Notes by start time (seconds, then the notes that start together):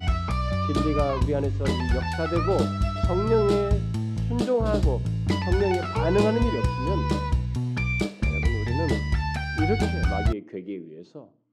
Already playing: F2
0.07 E5, kick, ride
0.29 B1 D5, ride
0.52 F#2, ride
0.75 B1, snare, ride
0.99 kick, ride
1.21 A1, kick, ride
1.44 G1, ride
1.66 E2 B5, snare, ride
1.80 A5
1.89 F#5, kick, ride
2.02 A5
2.11 F#5, ride
2.26 E5
2.35 A1 E5, ride
2.50 snare
2.58 G2, snare, ride
2.81 kick, ride
2.95 snare
3.03 A1, kick, ride
3.26 B1, ride
3.48 snare, ride
3.71 A1, kick, ride
3.94 A2, ride
4.17 A1, ride
4.39 snare, ride
4.60 B1, snare
4.73 snare
4.83 B1, kick, ride
5.05 A1, ride
5.27 F#2 B5, snare, ride
5.42 A5
5.51 F#5, kick, ride
5.60 A5
5.71 F#5, ride
5.83 E5
5.95 B1 B4, ride
6.18 A2, snare, ride
6.42 kick, ride
6.64 B1, kick, ride
6.87 D2, ride
7.09 snare, ride
7.32 B1, kick, ride
7.55 B2, ride
7.77 B1 D6, ride
7.99 snare, ride
8.22 D2 D6, kick, ride
8.44 G1 B5, kick, ride
8.67 E1 A5, ride
8.88 D2 B5, snare, ride
9.12 A5, kick, ride
9.34 G5, ride
9.58 G1 F#5, ride
9.79 E2 G5, snare, ride
10.03 F#5, kick, ride
10.25 B1 E5, kick, ride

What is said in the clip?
진리가 우리 안에서 이 역사되고 성령에 순종하고 성령에 반응하는 일이 없으면 여러분 우리는 이렇게 마귀의 괴계에 의해서